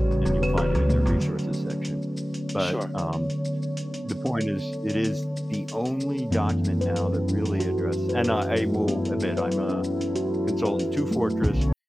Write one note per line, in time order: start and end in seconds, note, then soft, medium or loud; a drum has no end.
0.00 0.25 A1 medium
0.00 1.24 C#3 medium
0.00 1.17 G3 medium
0.00 1.24 G3 medium
0.00 1.18 B3 medium
0.00 1.24 B3 medium
0.00 0.41 F#4 loud
0.00 1.18 C#5 medium
0.11 darbuka tek medium
0.11 shaker soft
0.25 0.76 E1 medium
0.25 darbuka tek medium
0.25 shaker medium
0.42 0.57 B4 medium
0.42 cross-stick soft
0.42 open hi-hat soft
0.42 darbuka ka soft
0.42 claves medium
0.42 shaker soft
0.58 cross-stick loud
0.58 open hi-hat medium
0.58 shaker soft
0.75 1.08 C#2 loud
0.75 open hi-hat soft
0.75 high tom soft
0.75 darbuka tek medium
0.75 shaker soft
0.89 0.99 A3 loud
0.89 mid tom medium
0.89 shaker medium
1.06 1.17 A1 medium
1.06 mid tom medium
1.06 open hi-hat soft
1.06 darbuka ka medium
1.06 darbuka tek medium
1.06 shaker soft
1.19 6.27 D3 medium
1.19 6.28 D3 medium
1.19 6.28 F#3 medium
1.19 6.29 A3 medium
1.19 6.28 B3 medium
1.19 11.39 A4 medium
1.19 6.28 C#5 medium
1.19 open hi-hat medium
1.19 shaker soft
1.23 6.30 C#4 medium
1.39 open hi-hat soft
1.39 shaker soft
1.54 shaker medium
1.70 open hi-hat soft
1.70 shaker soft
1.85 open hi-hat medium
1.85 shaker soft
2.02 shaker soft
2.17 shaker medium
2.34 open hi-hat soft
2.34 shaker soft
2.49 open hi-hat medium
2.49 shaker soft
2.67 shaker soft
2.81 shaker medium
2.98 open hi-hat soft
2.98 shaker soft
3.13 open hi-hat medium
3.13 shaker soft
3.30 open hi-hat soft
3.30 shaker soft
3.45 shaker medium
3.62 shaker soft
3.77 open hi-hat medium
3.77 shaker soft
3.94 open hi-hat soft
3.94 shaker soft
4.09 shaker medium
4.26 open hi-hat soft
4.26 shaker soft
4.40 open hi-hat medium
4.40 shaker soft
4.58 shaker soft
4.73 shaker medium
4.89 open hi-hat soft
4.89 shaker soft
5.04 open hi-hat medium
5.04 shaker soft
5.22 shaker soft
5.37 shaker medium
5.53 open hi-hat soft
5.53 shaker soft
5.68 open hi-hat medium
5.68 shaker soft
5.86 open hi-hat soft
5.86 shaker soft
6.01 shaker medium
6.18 shaker soft
6.31 11.39 F#2 medium
6.31 11.39 E3 medium
6.31 11.39 F#3 medium
6.31 11.40 A3 medium
6.31 6.79 B3 medium
6.31 11.40 C#4 medium
6.31 11.39 E4 medium
6.31 open hi-hat medium
6.31 shaker soft
6.49 open hi-hat soft
6.49 shaker soft
6.65 shaker medium
6.81 6.95 B4 medium
6.81 open hi-hat soft
6.81 shaker soft
6.96 open hi-hat medium
6.96 shaker soft
7.13 7.43 C#4 medium
7.13 shaker soft
7.29 shaker medium
7.45 7.59 C#4 medium
7.45 open hi-hat soft
7.45 shaker soft
7.60 8.07 F#4 medium
7.60 open hi-hat medium
7.60 shaker soft
7.78 shaker soft
7.93 shaker medium
8.09 8.23 B4 medium
8.09 open hi-hat soft
8.09 shaker soft
8.24 open hi-hat medium
8.24 shaker soft
8.42 open hi-hat soft
8.42 shaker soft
8.56 8.65 A3 medium
8.56 shaker medium
8.74 shaker soft
8.88 9.35 B3 medium
8.88 open hi-hat medium
8.88 shaker soft
9.05 open hi-hat soft
9.05 shaker soft
9.20 shaker medium
9.37 9.51 B4 medium
9.37 open hi-hat soft
9.37 shaker soft
9.52 open hi-hat medium
9.52 shaker soft
9.69 9.99 C#4 medium
9.69 shaker soft
9.84 shaker medium
10.01 10.15 C#4 medium
10.01 open hi-hat soft
10.01 shaker soft
10.15 10.63 F#4 medium
10.15 open hi-hat medium
10.15 shaker soft
10.34 shaker soft
10.48 shaker medium
10.65 10.78 B4 medium
10.65 open hi-hat soft
10.65 shaker soft
10.79 open hi-hat medium
10.79 shaker soft
10.97 open hi-hat soft
10.97 shaker soft
11.11 11.21 A3 medium
11.11 shaker medium
11.30 shaker soft
11.41 11.73 B1 loud
11.41 11.73 D3 medium
11.41 11.73 A3 medium
11.41 11.73 B3 loud
11.41 11.73 C#4 medium
11.41 11.73 A4 medium
11.41 11.73 C#5 medium
11.41 kick loud
11.41 open hi-hat medium
11.41 shaker soft
11.61 open hi-hat soft
11.61 shaker soft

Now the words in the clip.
and you'll find it in their resources section. But sure. um, the point is, it is the only document now that really addresses, and I, I will admit I'm a consultant to Fortress.